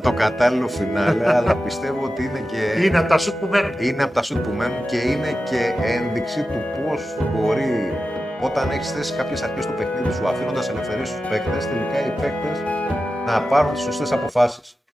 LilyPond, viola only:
\new Staff \with { instrumentName = "Viola" } { \clef bass \time 6/8 \key e \major \tempo 4. = 84 gis4. gis4. | b4. b4. | gis2~ gis8 r8 | fis4. fis4. |
gis2. | gis4. gis4. | gis2. | fis4. fis4. |
gis4. gis4. | b4. b4. | }